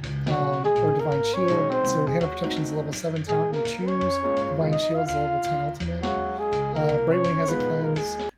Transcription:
0.03 0.38 C#2 medium
0.03 kick soft
0.03 hi-hat pedal medium
0.03 ride medium
0.26 0.61 F#3 medium
0.26 0.62 F#4 medium
0.26 snare medium
0.26 ride medium
0.39 0.74 B1 medium
0.52 snare soft
0.63 1.00 G#3 medium
0.63 1.02 G#4 medium
0.63 snare soft
0.75 0.87 A#1 medium
0.75 kick soft
0.75 hi-hat pedal medium
0.75 ride medium
0.87 0.99 G#1 medium
0.98 1.11 F#1 medium
0.98 1.36 A#3 medium
0.98 1.36 A#4 medium
0.98 ride soft
1.12 1.46 G#1 medium
1.12 kick soft
1.12 ride medium
1.34 1.69 C#4 medium
1.34 1.70 C#5 loud
1.47 1.82 B1 medium
1.47 1.82 F#3 medium
1.47 1.84 G#3 medium
1.47 1.85 C#4 medium
1.47 1.84 D#4 medium
1.47 kick soft
1.47 hi-hat pedal medium
1.47 ride medium
1.70 2.09 C4 medium
1.70 2.09 C5 medium
1.70 ride soft
1.83 2.19 C2 medium
1.83 2.04 F#3 medium
1.83 2.05 A#3 medium
1.83 2.05 C4 medium
1.83 2.05 D#4 medium
1.83 kick soft
1.83 ride soft
2.07 2.18 G#3 medium
2.07 2.20 G#4 medium
2.07 kick medium
2.18 2.55 D#2 medium
2.18 2.52 F#3 medium
2.18 2.54 F#4 medium
2.18 kick soft
2.18 hi-hat pedal soft
2.18 ride medium
2.43 2.89 A3 soft
2.43 2.90 C4 medium
2.43 2.90 D#4 medium
2.43 2.89 F#4 medium
2.43 ride soft
2.56 2.91 F2 medium
2.56 kick soft
2.56 ride medium
2.92 3.27 F#2 medium
2.92 kick soft
2.92 hi-hat pedal soft
2.92 ride medium
3.16 ride soft
3.28 3.50 A#2 medium
3.28 3.50 G#3 medium
3.28 3.50 G#4 medium
3.28 kick soft
3.28 ride medium
3.51 3.87 A#3 medium
3.51 3.89 A#4 medium
3.51 muted upright bass stroke soft
3.51 snare medium
3.65 3.99 D#2 medium
3.65 kick soft
3.65 hi-hat pedal medium
3.65 ride medium
3.86 4.59 C#4 medium
3.86 4.59 C#5 medium
3.86 ride soft
4.01 4.35 F2 medium
4.01 kick soft
4.01 ride medium
4.23 4.57 G#3 medium
4.23 4.57 A#3 medium
4.23 4.57 C#4 medium
4.23 4.58 F4 medium
4.36 4.48 G#2 medium
4.36 kick soft
4.36 hi-hat pedal medium
4.36 ride medium
4.48 4.59 F2 medium
4.59 4.71 C#2 medium
4.59 4.71 G#3 medium
4.59 4.71 B3 soft
4.59 4.71 D#4 medium
4.59 4.71 F4 medium
4.69 5.07 F2 medium
4.69 4.94 D#4 medium
4.69 4.97 D#5 medium
4.69 kick soft
4.69 ride soft
4.92 5.05 F4 medium
4.92 5.06 F5 medium
5.06 5.43 D#2 medium
5.06 5.75 F4 medium
5.06 5.75 F5 medium
5.06 kick soft
5.06 hi-hat pedal medium
5.06 ride medium
5.43 5.79 D2 medium
5.43 kick soft
5.43 ride medium
5.80 6.14 E2 medium
5.80 kick soft
5.80 hi-hat pedal medium
5.80 ride medium
6.00 6.39 F#3 medium
6.00 6.50 F#3 medium
6.00 6.41 F#4 medium
6.00 snare medium
6.00 ride medium
6.05 6.50 G#3 medium
6.05 6.50 C#4 medium
6.05 6.50 F5 medium
6.15 6.50 D#2 medium
6.38 6.72 G#3 medium
6.38 6.74 G#4 medium
6.52 6.87 C#2 medium
6.52 kick soft
6.52 hi-hat pedal medium
6.52 ride medium
6.73 7.12 A#3 medium
6.73 7.14 A#4 medium
6.73 ride soft
6.88 7.23 C2 medium
6.88 kick soft
6.88 ride medium
7.11 7.49 C#4 medium
7.11 7.50 C#5 medium
7.24 7.59 G1 medium
7.24 kick soft
7.24 hi-hat pedal medium
7.24 ride medium
7.47 7.93 G#3 medium
7.47 7.84 B3 medium
7.47 7.94 B3 medium
7.47 7.94 D#4 medium
7.47 7.94 F4 medium
7.47 7.86 B4 medium
7.47 ride soft
7.59 7.94 B1 medium
7.59 kick soft
7.59 ride medium
7.83 7.98 A#3 medium
7.83 7.99 A#4 medium
7.96 8.29 D#2 medium
7.96 8.29 G#3 medium
7.96 8.29 G#4 medium
7.96 kick soft
7.96 hi-hat pedal medium
7.96 ride medium
8.19 snare soft
8.19 ride soft

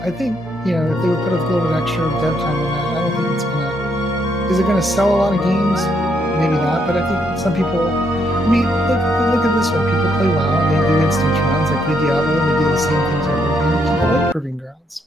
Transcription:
0.00 0.61 A#1 soft
0.00 0.61 A#2 soft
0.00 0.69 A#2 soft
0.00 0.74 F3 soft
0.00 0.61 A#3 soft
0.00 0.87 D4 soft
0.00 0.83 A#4 soft
0.00 0.66 D5 soft
0.00 0.65 F5 soft
0.45 0.91 A4 soft
0.70 3.11 A#2 soft
0.75 3.02 F3 soft
0.79 4.69 C#4 soft
0.84 3.13 A#1 soft
0.84 3.12 A#2 soft
0.84 3.11 A#4 soft
0.88 2.04 A#2 medium
0.88 5.36 F3 soft
0.88 3.13 F3 soft
0.88 1.66 C#4 soft
0.88 4.59 F4 soft
0.88 5.35 A#4 soft
0.88 3.14 A#4 soft
0.88 1.32 A#4 soft
0.88 1.66 A#5 soft
0.88 3.13 C#6 soft
1.30 2.10 D#5 medium
1.69 2.44 C4 soft
1.69 3.89 C#6 soft
2.08 2.47 C#5 soft
2.45 3.15 A#3 soft
2.45 3.15 C5 medium
2.99 5.34 C#3 soft
3.03 5.36 F3 soft
3.08 5.38 F4 soft
3.12 5.34 A#4 soft
3.12 4.26 A#4 medium
3.16 5.35 C#2 soft
3.16 5.36 C#2 soft
3.16 4.60 F3 soft
3.16 3.52 A#3 soft
3.16 4.60 A#4 soft
3.16 4.60 C#6 soft
3.53 3.89 G#3 soft
3.87 6.15 A#3 soft
3.87 4.61 C#6 soft
4.24 4.62 C5 medium
4.61 5.41 F3 soft
4.61 5.39 F4 soft
4.61 5.38 A#4 soft
4.61 4.96 C#5 medium
4.61 5.36 A#5 soft
4.61 5.41 C#6 soft
4.97 5.39 C#5 medium
5.21 7.53 D#3 soft
5.26 9.16 F#3 soft
5.31 7.49 D#4 soft
5.35 6.88 D#2 soft
5.35 7.53 A#4 soft
5.35 5.80 D#5 medium
5.35 6.14 A#5 soft
5.39 7.55 F#3 soft
5.39 7.33 F#3 soft
5.39 6.17 F#4 soft
5.39 9.55 A#4 soft
5.39 7.30 A#4 soft
5.39 7.33 D#6 soft
5.78 6.54 G#5 medium
6.16 6.88 C4 soft
6.16 6.53 F4 soft
6.16 7.56 G#5 soft
6.52 6.88 D#4 soft
6.52 6.86 F#5 medium
6.87 7.58 F1 soft
6.87 7.57 F2 soft
6.87 7.59 A#3 soft
6.87 7.24 C#4 soft
6.87 7.33 F5 medium
7.26 7.60 C#4 soft
7.42 9.67 F#2 soft
7.46 9.58 A#3 soft
7.50 9.63 D#4 soft
7.55 9.72 F#1 soft
7.55 9.72 F#2 soft
7.55 9.67 A#4 soft
7.55 8.64 D#5 medium
7.55 8.94 D#6 soft
7.60 11.84 D#3 soft
7.60 8.27 A#3 soft
7.60 8.95 A#3 medium
7.60 7.95 D#4 soft
7.60 8.94 A#4 soft
7.60 8.29 F#5 soft
7.96 8.30 F#4 soft
8.28 8.97 C4 soft
8.28 8.64 F4 soft
8.28 8.98 A#5 soft
8.63 8.98 D#4 medium
8.63 8.98 F5 medium
8.96 9.71 A#3 medium
8.96 9.71 A#3 soft
8.96 9.71 A#4 medium
8.96 9.33 F#5 medium
8.96 9.71 A#5 soft
8.96 9.71 D#6 soft
9.01 9.72 D#4 soft
9.35 9.71 A#4 medium
9.55 11.82 G2 soft
9.55 11.73 A#3 soft
9.64 11.78 D#4 soft
9.68 11.83 G2 medium
9.68 11.82 A#4 soft
9.68 10.14 A#4 medium
9.68 11.83 A#4 medium
9.68 10.48 G5 medium
9.72 11.84 G1 medium
9.72 10.47 A#3 medium
9.72 11.84 A#3 medium
9.72 10.49 G4 medium
9.72 13.98 A#4 medium
9.72 11.85 D#6 medium
10.13 10.83 D#5 medium
10.48 11.87 C4 medium
10.48 11.18 F4 medium
10.48 11.85 G5 medium
10.82 11.18 D5 medium
11.16 11.86 D#4 medium
11.16 11.84 C5 medium
11.70 13.96 F#2 soft
11.74 13.99 A#3 soft
11.79 14.01 D#4 soft
11.84 13.25 F#1 medium
11.84 13.24 F#2 medium
11.84 13.98 D#3 medium
11.84 12.20 A#3 medium
11.84 14.03 A#4 soft
11.84 12.92 A#4 medium
11.88 13.70 A#3 medium
11.88 12.56 D#4 medium
11.88 13.70 A#4 medium
11.88 12.57 A#5 medium
11.88 13.70 D#6 medium
12.21 12.56 A#3 medium
12.56 12.92 D#4 medium
12.56 13.28 F#4 medium
12.56 13.26 A#5 medium
12.91 14.02 D4 medium
12.91 13.24 C5 medium
13.25 14.01 D#2 medium
13.25 14.02 D#2 medium
13.25 14.32 F4 medium
13.25 13.62 D5 medium
13.25 14.01 A#5 medium
13.60 14.00 A#4 medium
13.84 14.32 F2 medium
13.88 14.32 C4 soft
13.93 14.32 F4 soft
13.97 14.32 F2 medium
13.97 14.32 F3 medium
13.97 14.32 A4 soft
13.97 14.32 A4 medium
13.97 14.32 C5 medium
13.97 14.32 F6 medium
14.01 14.32 F1 medium
14.01 14.32 C4 medium
14.01 14.32 A4 medium
14.01 14.32 A5 soft

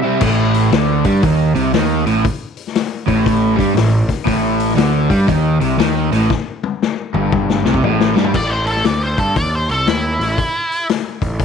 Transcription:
0.02 0.20 C3 medium
0.02 0.21 G3 medium
0.02 0.20 C4 medium
0.02 0.20 E4 medium
0.20 0.68 A1 medium
0.20 0.71 A2 loud
0.20 kick loud
0.20 crash loud
0.54 open hi-hat medium
0.72 1.03 D2 medium
0.72 1.04 D3 medium
0.72 snare loud
0.72 open hi-hat medium
1.04 1.22 G2 medium
1.04 1.22 G3 medium
1.04 kick medium
1.04 open hi-hat medium
1.22 1.53 D#2 medium
1.22 1.54 D#3 loud
1.22 kick loud
1.22 open hi-hat medium
1.55 1.72 C2 medium
1.55 1.73 C3 loud
1.55 open hi-hat medium
1.74 2.04 D#2 loud
1.74 2.05 D#3 loud
1.74 snare loud
1.74 open hi-hat medium
2.06 2.23 A1 medium
2.06 2.24 A2 loud
2.06 open hi-hat medium
2.25 kick loud
2.25 open hi-hat medium
2.57 open hi-hat medium
2.67 snare soft
2.75 snare loud
2.75 open hi-hat medium
3.08 3.55 A1 medium
3.08 3.57 A2 medium
3.08 kick medium
3.08 open hi-hat medium
3.26 kick loud
3.26 open hi-hat medium
3.56 3.75 G2 loud
3.56 3.75 G3 loud
3.56 kick medium
3.56 open hi-hat medium
3.74 4.06 A1 medium
3.74 4.01 A2 medium
3.74 snare loud
3.74 open hi-hat medium
4.09 kick medium
4.09 snare soft
4.09 open hi-hat medium
4.25 4.74 A1 loud
4.25 4.75 A2 loud
4.25 kick loud
4.25 open hi-hat medium
4.60 open hi-hat medium
4.70 snare soft
4.76 5.08 D2 loud
4.76 5.08 D3 medium
4.76 snare loud
4.76 open hi-hat medium
5.10 5.27 G2 medium
5.10 5.28 G3 loud
5.10 kick medium
5.10 open hi-hat medium
5.27 5.59 D#2 medium
5.27 5.60 D#3 loud
5.27 kick loud
5.27 open hi-hat medium
5.61 5.78 C2 medium
5.61 5.78 C3 loud
5.61 open hi-hat medium
5.78 6.09 D#2 loud
5.78 6.11 D#3 loud
5.78 snare loud
5.78 open hi-hat medium
6.11 6.29 A1 medium
6.11 6.30 A2 loud
6.11 snare soft
6.11 open hi-hat medium
6.30 kick loud
6.30 snare medium
6.63 high tom medium
6.82 snare medium
7.14 7.61 G1 medium
7.14 7.64 G2 medium
7.14 mid tom medium
7.32 kick loud
7.32 mid tom medium
7.49 snare medium
7.64 7.81 C2 medium
7.64 7.82 C3 medium
7.64 snare medium
7.74 kick medium
7.84 8.14 A1 loud
7.84 8.15 A2 loud
7.84 floor tom medium
8.00 snare medium
8.15 8.33 G2 medium
8.15 8.33 G3 loud
8.15 snare loud
8.24 floor tom loud
8.34 8.81 A1 medium
8.34 8.51 D5 medium
8.34 kick loud
8.34 crash loud
8.50 8.66 C5 medium
8.66 8.84 A4 medium
8.66 open hi-hat medium
8.76 snare soft
8.85 9.15 D2 medium
8.85 9.02 D5 medium
8.85 snare loud
8.85 open hi-hat medium
9.03 9.19 C5 medium
9.18 9.35 G2 medium
9.18 9.35 A4 medium
9.18 kick medium
9.18 open hi-hat medium
9.36 9.66 D#2 medium
9.36 9.53 D5 medium
9.36 kick loud
9.36 open hi-hat medium
9.55 9.70 C5 medium
9.69 9.86 C2 medium
9.69 9.87 A4 medium
9.69 open hi-hat soft
9.87 10.17 D#2 medium
9.87 10.86 E4 medium
9.87 snare loud
9.87 open hi-hat medium
10.20 10.36 A1 medium
10.20 snare soft
10.20 open hi-hat medium
10.38 kick loud
10.38 open hi-hat medium
10.72 open hi-hat medium
10.89 snare loud
10.89 open hi-hat medium
11.22 11.44 A1 medium
11.22 kick medium
11.22 open hi-hat medium
11.40 kick loud
11.40 open hi-hat medium

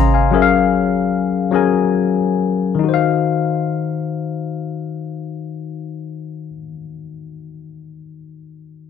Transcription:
0.00 0.34 C#3 medium
0.00 0.32 C#4 medium
0.00 0.34 C5 medium
0.00 0.34 D#5 medium
0.00 0.14 F5 loud
0.00 0.14 G#5 medium
0.00 0.13 A#5 medium
0.00 0.34 C6 medium
0.00 0.34 D#6 medium
0.14 0.41 F5 medium
0.14 0.50 G#5 medium
0.31 1.43 F#3 medium
0.31 1.43 C#4 medium
0.31 1.44 G#4 medium
0.31 1.45 A#4 medium
0.36 0.41 E5 medium
0.42 1.48 F5 loud
1.51 2.72 F#3 medium
1.51 2.72 C#4 medium
1.51 2.73 G#4 medium
1.51 2.74 A#4 medium
1.56 2.74 G#5 medium
2.75 6.49 D#3 medium
2.79 6.54 D#4 medium
2.84 6.58 F#4 medium
2.89 6.63 C5 medium
2.94 6.68 F5 medium

